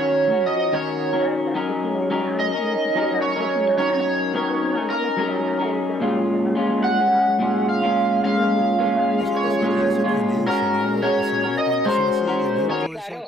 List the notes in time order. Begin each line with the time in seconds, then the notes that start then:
Already playing: D#3 C#4 F#4 A#4 C#5
0.30 C#4 F#4 A#4
0.46 D#5
0.72 D#3 C#4 F#4 A#4 C#5
1.13 D#3 C#4 F#4 A#4
1.55 F#3 C#4 D#4 A#4
2.10 F#3 C#4 D#4 A#4
2.40 D#5
2.53 C#4 D#4 A#4
2.95 F#3 C#4 D#4 A#4
3.22 C#5
3.36 F#3 C#4 D#4 A#4
3.77 F#3 C#4 D#4 A#4 C#5
4.34 F#3 C#4 D#4 A#4
4.75 C#4 D#4 A#4
4.90 A#4
5.16 F#3 C#4 D#4 A#4
5.59 F#3 C#4 D#4 A#4
6.00 A#2 G#3 C#4 F4
6.55 A#2 G#3 C#4 F4
6.84 F#5
6.99 G#3 C#4
7.39 A#2 G#3 C#4 F4
7.69 F5
7.82 A#2 G#3 C#4 F4
8.23 A#2 G#3 C#4 F4 F5
8.78 A#2 G#3 C#4 F4
9.21 G#3 C#4 F4
9.37 C#5
9.62 A#2 G#3 C#4 F4
10.04 A#2 G#3 C#4 F4
10.46 G#3 C#4 F#4 A#4
11.02 G#3 C#4 F#4 A#4 C#5
11.43 C#4 F#4 A#4
11.58 D#5
11.85 G#3 C#4 F#4 A#4 C5
12.27 G#3 C#4 F#4 A#4
12.68 D#3 C#4 F#4 A#4 C#5